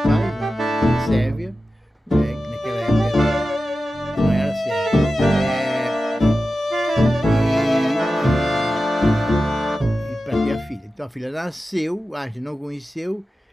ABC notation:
X:1
M:4/4
L:1/8
Q:1/4=117
K:Dm
V:1 name="Violin"
z8 | d8 | e8 | d4 e4 |
f2 d2 d2 ^c2 | f z6 z |]
V:2 name="Bandoneon"
(3E F G A2 z4 | z2 (3G F G A F z2 | z2 (3B A F G G z2 | z2 (3F E D (3^C E F E D- |
D6 z2 | z8 |]
V:3 name="Bandoneon"
A,2 [DE]2 z4 | z4 [DF]4 | z4 [B,D]4 | z4 [E,A,]3 [F,A,]- |
[F,A,]6 z2 | z8 |]
V:4 name="Nylon-string guitar"
[D,A,DE] z2 [D,A,DE] [E,A,^CE] z3 | [D,A,DF] z2 [D,A,DF] [D,A,DF] z3 | [D,G,B,DG] z2 [D,G,B,DG] [D,G,B,DG] z3 | [D,A,DE] z2 [D,A,DE] [E,A,^CE] z3 |
[D,A,DF] z2 [D,A,DF] [D,A,DF] z3 | [D,A,DF] z6 z |]
V:5 name="Double bass" clef=bass
A,,, z2 E,,, A,,, z3 | D,, z2 A,,, D,, z2 F,,, | G,,, z2 D,, G,,, z3 | A,,, z2 E,,, A,,, z3 |
D,, z2 A,,, D,, z A,,, z | D,, z6 z |]